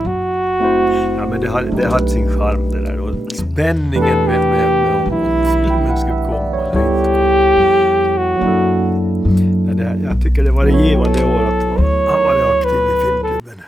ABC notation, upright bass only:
X:1
M:4/4
L:1/8
Q:"Swing" 1/4=72
K:Bm
V:1 name="Upright bass" clef=bass
F,,,4 B,,,3 B,, | E,,4 B,,,4 | C,,2 =F,,2 ^F,,2 F,,2 | B,,,4 D,,4 |]